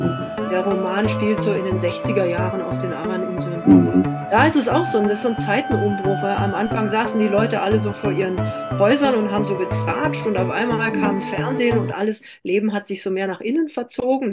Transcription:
Already playing: analog synth lead E5
0.04 analog synth bass C3
0.38 analog synth bass A3, analog synth lead D5
0.71 analog synth bass A3
1.04 analog synth bass A2, analog synth lead C5
1.38 analog synth bass E3
1.71 analog synth bass A2, analog synth lead D5
2.04 analog synth bass C3
2.38 analog synth bass A2, analog synth lead E5
2.71 analog synth bass C3
3.04 analog synth bass A3
3.38 analog synth bass D3
3.64 analog synth lead G5
3.71 analog synth bass A2, analog synth lead F#5
4.04 analog synth bass D3
4.38 analog synth bass A2
4.71 analog synth bass C3, analog synth lead G5
5.04 analog synth bass A3, analog synth lead G5
5.38 analog synth bass D3
5.71 analog synth bass A2
6.04 analog synth bass D3, analog synth lead F#5
6.38 analog synth bass A2
6.71 analog synth bass C3, analog synth lead E5
7.04 analog synth bass A3, analog synth lead C5
7.38 analog synth bass D3
7.71 analog synth bass A2
8.04 analog synth bass D3
8.38 analog synth bass A2, analog synth lead E5
8.71 analog synth bass C3, analog synth lead D5
9.04 analog synth bass A3, analog synth lead B4
9.37 analog synth bass D3
9.71 analog synth bass A2
10.04 analog synth bass D3
10.38 analog synth bass B2, analog synth lead A4
10.71 analog synth bass D#3
11.04 analog synth bass B3
11.38 analog synth bass D#3
11.71 analog synth bass B2

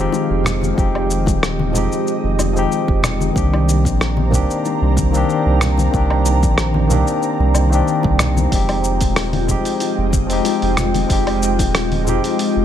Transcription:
Already playing: ambient pad D#3 G#3 G4 F5, tine electric piano F3 G#3 C4
0.00 tine electric piano D#4 G4
0.12 high bongo, cabasa
0.30 sub bass F1
0.44 cross-stick, low conga, cabasa
0.61 high bongo, high conga, cabasa
0.74 tine electric piano F3 G#3 C4, ambient pad D#5, kick
0.78 sub bass F1, tine electric piano D#4 G4, cabasa
0.95 low woodblock
1.10 cabasa
1.26 sub bass D#1, kick, high bongo, cabasa
1.43 cross-stick, cabasa
1.59 high conga
1.72 sub bass F1, tine electric piano F3 G#3 C4, high bongo, low conga, cabasa
1.76 tine electric piano D#4 G4
1.92 cabasa
2.07 cabasa
2.24 sub bass F1
2.39 high bongo, high conga, cabasa, low woodblock
2.53 tine electric piano F3 G#3 C4, cabasa
2.58 tine electric piano D#4 G4
2.72 cabasa
2.88 sub bass F1, kick, high bongo
3.03 cross-stick, low conga, cabasa, low woodblock
3.20 high conga, cabasa
3.32 sub bass C2, tine electric piano D#3 A#3 C4, ambient pad C5 D5 A#5, kick
3.37 tine electric piano D4 G4, cabasa
3.53 high bongo, low woodblock
3.69 cabasa
3.85 sub bass A#1, kick, cabasa
4.00 cross-stick, high bongo, cabasa
4.17 high conga
4.29 sub bass C2, tine electric piano D#3 A#3 C4, kick, low conga
4.33 tine electric piano D4 G4, cabasa
4.50 cabasa
4.65 high bongo, cabasa
4.82 sub bass C2
4.97 kick, high conga, cabasa
5.11 tine electric piano D#3 A#3 C4, high bongo, cabasa
5.16 tine electric piano D4 G4
5.30 cabasa
5.46 sub bass C2
5.61 cross-stick, low conga, cabasa
5.78 high bongo, high conga, cabasa
5.91 sub bass C2, tine electric piano D#3 A#3 C4, kick, cabasa
5.96 tine electric piano D4 G4
6.10 low woodblock
6.26 high bongo, cabasa
6.43 sub bass A#1, kick, cabasa
6.58 cross-stick, cabasa
6.74 high conga
6.87 sub bass C2, tine electric piano D#3 A#3 C4, high bongo, low conga, cabasa
6.92 tine electric piano D4 G4
7.07 cabasa
7.23 cabasa
7.39 sub bass C2, high bongo
7.55 high conga, cabasa, low woodblock
7.69 tine electric piano D#3 A#3 C4, cabasa
7.74 tine electric piano D4 G4
7.88 cabasa
8.03 sub bass C2, kick, high bongo
8.19 cross-stick, low conga, cabasa, low woodblock
8.37 high conga, cabasa
8.49 sub bass F1, tine electric piano F3 G#3 C4, ambient pad G#3 F4 D#5 G5, kick, open hi-hat, cabasa
8.54 tine electric piano D#4 G4
8.69 open hi-hat, high bongo, low woodblock
8.84 cabasa
9.01 sub bass D#1, kick, open hi-hat, cabasa
9.16 cross-stick, open hi-hat, cabasa
9.33 open hi-hat, high bongo, high conga
9.46 sub bass F1, tine electric piano F3 G#3 C4, kick, low conga, cabasa
9.50 tine electric piano D#4 G4
9.65 open hi-hat, cabasa
9.80 open hi-hat, high bongo, cabasa
9.98 sub bass F1
10.12 kick, high conga, cabasa
10.27 tine electric piano F3 G#3 C4, open hi-hat, cabasa
10.31 tine electric piano D#4 G4
10.45 open hi-hat, high bongo, cabasa
10.62 sub bass F1, open hi-hat
10.77 cross-stick, low conga, cabasa
10.94 open hi-hat, high bongo, high conga, cabasa
11.07 sub bass F1, tine electric piano F3 G#3 C4, kick, open hi-hat, cabasa
11.11 tine electric piano D#4 G4
11.27 open hi-hat, low woodblock
11.43 cabasa
11.59 sub bass D#1, kick, open hi-hat, high bongo, cabasa
11.75 cross-stick, open hi-hat, cabasa
11.92 open hi-hat, high conga
12.03 sub bass F1, tine electric piano F3 G#3 C4, high bongo, low conga, cabasa
12.08 tine electric piano D#4 G4
12.24 open hi-hat, cabasa
12.39 open hi-hat, cabasa
12.56 sub bass F1

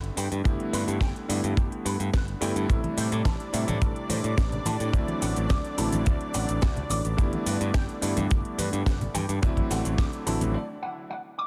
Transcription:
Already playing: electric grand piano D3 G3 A3 B3 E4
0.04 closed hi-hat
0.17 picked electric bass G2, clean electric guitar G5, open hi-hat, shaker
0.32 picked electric bass G2, closed hi-hat, shaker
0.44 picked electric bass G1, electric grand piano D3 G3 A3 B3 E4, clean electric guitar G4, kick, closed hi-hat, shaker
0.60 closed hi-hat
0.73 picked electric bass G2, clean electric guitar B4, snare, open hi-hat, shaker
0.88 picked electric bass G2, closed hi-hat, shaker
1.01 picked electric bass G1, clean electric guitar G5, kick, snare, closed hi-hat, shaker
1.16 closed hi-hat
1.28 picked electric bass G2, electric grand piano D3 G3 A3 B3 E4, clean electric guitar D5, open hi-hat, shaker
1.44 picked electric bass G2, closed hi-hat, shaker
1.57 picked electric bass G1, clean electric guitar G4, kick, closed hi-hat, shaker
1.72 muted picked electric bass stroke, closed hi-hat
1.85 picked electric bass G2, clean electric guitar B4, open hi-hat, shaker
2.00 picked electric bass G2, closed hi-hat, shaker
2.14 picked electric bass G1, clean electric guitar B4, kick, snare, closed hi-hat, shaker
2.28 closed hi-hat
2.41 picked electric bass G2, electric grand piano D3 G3 A3 B3 E4, clean electric guitar G5, open hi-hat, shaker
2.56 picked electric bass G2, closed hi-hat, shaker
2.68 picked electric bass A1, electric grand piano C3 G3 A3 E4, analog synth pad D4 D5, clean electric guitar A4, kick, closed hi-hat, maracas, shaker
2.84 closed hi-hat, high conga
2.97 picked electric bass A2, clean electric guitar C5, open hi-hat, maracas, shaker
3.12 picked electric bass A2, closed hi-hat, maracas, shaker
3.25 picked electric bass A1, clean electric guitar A5, kick, snare, closed hi-hat, high conga, maracas, shaker
3.40 closed hi-hat, maracas
3.53 picked electric bass A2, electric grand piano C3 G3 A3 E4, clean electric guitar E5, open hi-hat, maracas, shaker
3.68 picked electric bass A2, closed hi-hat, high conga, shaker, maracas
3.82 picked electric bass A1, clean electric guitar A4, kick, closed hi-hat, low conga, maracas, shaker
3.96 closed hi-hat
4.10 picked electric bass A2, clean electric guitar C5, open hi-hat, high conga, shaker, maracas
4.24 picked electric bass A2, closed hi-hat, maracas, shaker
4.38 picked electric bass A1, clean electric guitar D5, kick, snare, closed hi-hat, maracas, shaker
4.52 closed hi-hat, low conga, maracas
4.65 picked electric bass A2, clean electric guitar A5, open hi-hat, high conga, maracas, shaker
4.80 picked electric bass A2, closed hi-hat, maracas, shaker
4.93 picked electric bass D2, electric grand piano D3 F#3 A3 C4 E4, clean electric guitar D5, kick, closed hi-hat, maracas, shaker
5.08 closed hi-hat, high conga
5.22 picked electric bass A1, clean electric guitar F#5, open hi-hat, maracas, shaker
5.36 picked electric bass A1, closed hi-hat, maracas, shaker
5.49 clean electric guitar D6, kick, snare, closed hi-hat, high conga, maracas, shaker
5.65 closed hi-hat, maracas
5.77 picked electric bass A1, electric grand piano D3 F#3 A3 C4 E4, clean electric guitar A5, open hi-hat, shaker, maracas
5.92 picked electric bass A1, closed hi-hat, high conga, maracas, shaker
6.06 picked electric bass D2, clean electric guitar D5, kick, closed hi-hat, maracas, shaker
6.21 muted picked electric bass stroke, closed hi-hat
6.34 picked electric bass A1, clean electric guitar F#5, open hi-hat, high conga, maracas, shaker
6.48 picked electric bass A1, closed hi-hat, maracas, shaker
6.61 picked electric bass D2, clean electric guitar F#5, kick, snare, closed hi-hat, maracas, shaker
6.76 closed hi-hat, low conga, maracas
6.90 picked electric bass A1, clean electric guitar D6, open hi-hat, high conga, maracas, shaker
7.04 picked electric bass A1, closed hi-hat, maracas, shaker
7.17 picked electric bass G1, electric grand piano D3 G3 A3 B3 E4, clean electric guitar G4, kick, closed hi-hat, maracas, shaker
7.33 closed hi-hat, high conga
7.46 picked electric bass G2, clean electric guitar B4, open hi-hat, maracas, shaker
7.61 picked electric bass G2, closed hi-hat, shaker, maracas
7.74 picked electric bass G1, clean electric guitar G5, kick, snare, closed hi-hat, high conga, shaker, maracas
7.89 closed hi-hat, maracas
8.01 picked electric bass G2, electric grand piano D3 G3 A3 B3 E4, clean electric guitar D5, open hi-hat, shaker, maracas
8.17 picked electric bass G2, closed hi-hat, high conga, shaker, maracas
8.30 picked electric bass G1, clean electric guitar G4, kick, closed hi-hat, low conga, maracas, shaker
8.45 closed hi-hat
8.58 picked electric bass G2, clean electric guitar B4, open hi-hat, high conga, maracas, shaker
8.73 picked electric bass G2, closed hi-hat, maracas, shaker
8.86 picked electric bass G1, clean electric guitar B4, kick, snare, closed hi-hat, maracas, shaker
9.01 closed hi-hat, low conga, maracas
9.14 picked electric bass G2, clean electric guitar G5, open hi-hat, high conga, shaker, maracas
9.29 picked electric bass G2, closed hi-hat, shaker, maracas
9.42 picked electric bass D2, electric grand piano D3 F#3 A3 C4 E4, clean electric guitar D5, kick, closed hi-hat, shaker, maracas
9.57 kick, closed hi-hat, high conga
9.71 picked electric bass A1, clean electric guitar F#5, snare, open hi-hat, maracas, shaker
9.85 picked electric bass A1, closed hi-hat, maracas, shaker
9.98 clean electric guitar D6, kick, snare, closed hi-hat, high conga, maracas, shaker
10.12 closed hi-hat, maracas
10.26 picked electric bass A1, electric grand piano D3 F#3 A3 C4 E4, clean electric guitar A5, open hi-hat, shaker, maracas
10.41 picked electric bass A1, closed hi-hat, high conga, maracas, shaker
10.54 clean electric guitar D5
10.82 clean electric guitar F#5
11.11 clean electric guitar F#5
11.39 clean electric guitar D6

